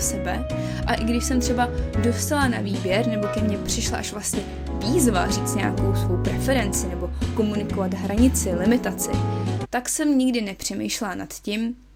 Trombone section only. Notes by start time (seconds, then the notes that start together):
4.66 G#3 B3 C#4 E4
5.13 F#3 B3 C#4 G#4
5.61 C#3 G#3 B3 F#4
5.76 F#3 B3 D4 G#4
6.09 D3 G#3 B3 F#4
6.58 G#3 B3 C#4 F4
8.49 G#3 A3 C#4 E4
8.97 E3 A3 C#4 G#4
9.44 E3 A3 C#4 F#4
9.59 E3 B3 C#4 G4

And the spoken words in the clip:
sebe a i když jsem třeba dostala na výběr nebo ke mně přišla až vlastně výzva říct nějakou svou preferenci nebo komunikovat hranici, limitaci, tak jsem nikdy nepřemýšlela nad tím,